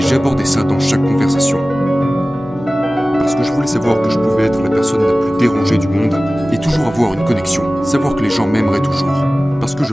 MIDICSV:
0, 0, Header, 1, 2, 480
1, 0, Start_track
1, 0, Key_signature, 2, "minor"
1, 0, Tempo, 662252
1, 33, Time_signature, 3, 2, 24, 8
1, 1472, Tempo, 621118
1, 1952, Tempo, 579151
1, 5312, Tempo, 626959
1, 7748, End_track
2, 0, Start_track
2, 0, Title_t, "Harp"
2, 0, Program_c, 0, 46
2, 0, Note_on_c, 0, 61, 65
2, 0, Note_on_c, 0, 74, 89
2, 13, Note_on_c, 0, 30, 75
2, 17, Note_on_c, 0, 73, 92
2, 21, Note_on_c, 0, 42, 81
2, 24, Note_on_c, 0, 66, 65
2, 29, Note_on_c, 0, 70, 67
2, 116, Note_off_c, 0, 74, 0
2, 180, Note_on_c, 0, 49, 56
2, 340, Note_on_c, 0, 54, 57
2, 502, Note_on_c, 0, 58, 64
2, 673, Note_off_c, 0, 61, 0
2, 682, Note_on_c, 0, 61, 61
2, 738, Note_off_c, 0, 70, 0
2, 747, Note_on_c, 0, 70, 81
2, 818, Note_off_c, 0, 58, 0
2, 827, Note_on_c, 0, 58, 60
2, 969, Note_off_c, 0, 73, 0
2, 972, Note_off_c, 0, 61, 0
2, 977, Note_on_c, 0, 73, 92
2, 981, Note_on_c, 0, 61, 65
2, 1104, Note_off_c, 0, 70, 0
2, 1113, Note_on_c, 0, 70, 81
2, 1140, Note_off_c, 0, 58, 0
2, 1149, Note_on_c, 0, 58, 57
2, 1229, Note_on_c, 0, 71, 87
2, 1291, Note_off_c, 0, 54, 0
2, 1300, Note_on_c, 0, 54, 61
2, 1319, Note_off_c, 0, 70, 0
2, 1341, Note_off_c, 0, 73, 0
2, 1349, Note_on_c, 0, 73, 80
2, 1434, Note_off_c, 0, 71, 0
2, 1454, Note_on_c, 0, 47, 67
2, 1463, Note_on_c, 0, 74, 93
2, 1481, Note_off_c, 0, 30, 0
2, 1482, Note_off_c, 0, 49, 0
2, 1483, Note_off_c, 0, 61, 0
2, 1485, Note_off_c, 0, 42, 0
2, 1488, Note_off_c, 0, 58, 0
2, 1554, Note_off_c, 0, 73, 0
2, 1577, Note_off_c, 0, 54, 0
2, 1587, Note_on_c, 0, 54, 52
2, 1706, Note_on_c, 0, 59, 54
2, 1846, Note_on_c, 0, 62, 53
2, 1950, Note_off_c, 0, 66, 0
2, 1960, Note_on_c, 0, 66, 61
2, 1966, Note_on_c, 0, 76, 94
2, 2094, Note_on_c, 0, 71, 57
2, 2099, Note_on_c, 0, 79, 82
2, 2168, Note_off_c, 0, 76, 0
2, 2203, Note_off_c, 0, 66, 0
2, 2210, Note_on_c, 0, 66, 57
2, 2213, Note_on_c, 0, 78, 87
2, 2293, Note_off_c, 0, 79, 0
2, 2340, Note_off_c, 0, 62, 0
2, 2350, Note_on_c, 0, 62, 56
2, 2357, Note_on_c, 0, 76, 82
2, 2407, Note_off_c, 0, 78, 0
2, 2448, Note_off_c, 0, 74, 0
2, 2450, Note_off_c, 0, 66, 0
2, 2457, Note_on_c, 0, 66, 61
2, 2461, Note_on_c, 0, 74, 91
2, 2540, Note_off_c, 0, 76, 0
2, 2569, Note_off_c, 0, 71, 0
2, 2579, Note_on_c, 0, 71, 57
2, 2698, Note_off_c, 0, 62, 0
2, 2708, Note_on_c, 0, 62, 62
2, 2818, Note_off_c, 0, 54, 0
2, 2828, Note_on_c, 0, 54, 54
2, 2929, Note_off_c, 0, 47, 0
2, 2934, Note_off_c, 0, 59, 0
2, 2936, Note_on_c, 0, 73, 100
2, 2940, Note_on_c, 0, 45, 78
2, 2950, Note_off_c, 0, 71, 0
2, 2950, Note_off_c, 0, 74, 0
2, 2955, Note_off_c, 0, 62, 0
2, 3084, Note_on_c, 0, 57, 60
2, 3175, Note_off_c, 0, 54, 0
2, 3184, Note_on_c, 0, 54, 58
2, 3304, Note_on_c, 0, 61, 59
2, 3413, Note_off_c, 0, 66, 0
2, 3423, Note_on_c, 0, 66, 70
2, 3537, Note_off_c, 0, 61, 0
2, 3547, Note_on_c, 0, 61, 67
2, 3656, Note_off_c, 0, 66, 0
2, 3659, Note_on_c, 0, 69, 88
2, 3666, Note_on_c, 0, 66, 64
2, 3775, Note_off_c, 0, 61, 0
2, 3785, Note_on_c, 0, 61, 59
2, 3902, Note_off_c, 0, 73, 0
2, 3906, Note_off_c, 0, 66, 0
2, 3912, Note_on_c, 0, 73, 99
2, 3916, Note_on_c, 0, 66, 69
2, 4011, Note_off_c, 0, 61, 0
2, 4021, Note_on_c, 0, 61, 61
2, 4119, Note_off_c, 0, 54, 0
2, 4129, Note_on_c, 0, 54, 64
2, 4221, Note_off_c, 0, 57, 0
2, 4231, Note_on_c, 0, 57, 60
2, 4352, Note_on_c, 0, 43, 74
2, 4359, Note_on_c, 0, 74, 102
2, 4364, Note_off_c, 0, 57, 0
2, 4369, Note_off_c, 0, 69, 0
2, 4370, Note_off_c, 0, 54, 0
2, 4372, Note_off_c, 0, 45, 0
2, 4374, Note_off_c, 0, 61, 0
2, 4378, Note_off_c, 0, 73, 0
2, 4380, Note_off_c, 0, 66, 0
2, 4464, Note_on_c, 0, 52, 57
2, 4589, Note_on_c, 0, 55, 58
2, 4710, Note_on_c, 0, 59, 59
2, 4825, Note_on_c, 0, 64, 66
2, 4831, Note_on_c, 0, 76, 96
2, 4961, Note_on_c, 0, 67, 57
2, 5079, Note_off_c, 0, 64, 0
2, 5089, Note_on_c, 0, 64, 55
2, 5168, Note_off_c, 0, 74, 0
2, 5204, Note_off_c, 0, 59, 0
2, 5214, Note_on_c, 0, 59, 53
2, 5323, Note_off_c, 0, 64, 0
2, 5325, Note_on_c, 0, 71, 84
2, 5333, Note_on_c, 0, 64, 53
2, 5415, Note_off_c, 0, 67, 0
2, 5424, Note_on_c, 0, 67, 54
2, 5538, Note_off_c, 0, 59, 0
2, 5547, Note_on_c, 0, 59, 51
2, 5656, Note_off_c, 0, 52, 0
2, 5663, Note_on_c, 0, 52, 44
2, 5669, Note_on_c, 0, 73, 70
2, 5764, Note_off_c, 0, 73, 0
2, 5769, Note_on_c, 0, 42, 58
2, 5773, Note_on_c, 0, 73, 79
2, 5795, Note_off_c, 0, 67, 0
2, 5799, Note_off_c, 0, 52, 0
2, 5801, Note_off_c, 0, 43, 0
2, 5802, Note_off_c, 0, 55, 0
2, 5803, Note_off_c, 0, 76, 0
2, 5807, Note_off_c, 0, 64, 0
2, 5896, Note_on_c, 0, 54, 44
2, 6024, Note_off_c, 0, 59, 0
2, 6033, Note_on_c, 0, 59, 44
2, 6147, Note_on_c, 0, 62, 44
2, 6272, Note_on_c, 0, 66, 51
2, 6279, Note_on_c, 0, 74, 61
2, 6391, Note_off_c, 0, 62, 0
2, 6400, Note_on_c, 0, 62, 43
2, 6519, Note_off_c, 0, 59, 0
2, 6527, Note_on_c, 0, 59, 43
2, 6528, Note_on_c, 0, 70, 60
2, 6627, Note_off_c, 0, 54, 0
2, 6636, Note_on_c, 0, 54, 42
2, 6755, Note_off_c, 0, 73, 0
2, 6761, Note_off_c, 0, 42, 0
2, 6764, Note_on_c, 0, 73, 66
2, 6770, Note_on_c, 0, 42, 54
2, 6785, Note_off_c, 0, 62, 0
2, 6787, Note_off_c, 0, 59, 0
2, 6787, Note_off_c, 0, 71, 0
2, 6787, Note_off_c, 0, 74, 0
2, 6889, Note_on_c, 0, 49, 38
2, 7001, Note_on_c, 0, 58, 43
2, 7004, Note_on_c, 0, 74, 69
2, 7114, Note_on_c, 0, 61, 44
2, 7128, Note_on_c, 0, 76, 64
2, 7202, Note_off_c, 0, 74, 0
2, 7235, Note_on_c, 0, 47, 57
2, 7238, Note_on_c, 0, 74, 68
2, 7253, Note_off_c, 0, 61, 0
2, 7256, Note_off_c, 0, 58, 0
2, 7257, Note_off_c, 0, 73, 0
2, 7259, Note_off_c, 0, 49, 0
2, 7260, Note_off_c, 0, 42, 0
2, 7261, Note_off_c, 0, 70, 0
2, 7323, Note_off_c, 0, 76, 0
2, 7342, Note_off_c, 0, 54, 0
2, 7351, Note_on_c, 0, 54, 43
2, 7460, Note_on_c, 0, 59, 45
2, 7565, Note_off_c, 0, 66, 0
2, 7575, Note_on_c, 0, 66, 44
2, 7688, Note_off_c, 0, 59, 0
2, 7695, Note_on_c, 0, 59, 45
2, 7697, Note_on_c, 0, 76, 71
2, 7748, Note_off_c, 0, 47, 0
2, 7748, Note_off_c, 0, 54, 0
2, 7748, Note_off_c, 0, 59, 0
2, 7748, Note_off_c, 0, 66, 0
2, 7748, Note_off_c, 0, 74, 0
2, 7748, Note_off_c, 0, 76, 0
2, 7748, End_track
0, 0, End_of_file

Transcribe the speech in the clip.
j'ai abordé ça dans chaque conversation. Parce que je voulais savoir que je pouvais être la personne la plus dérangée du monde et toujours avoir une connexion, savoir que les gens m'aimeraient toujours. Parce que je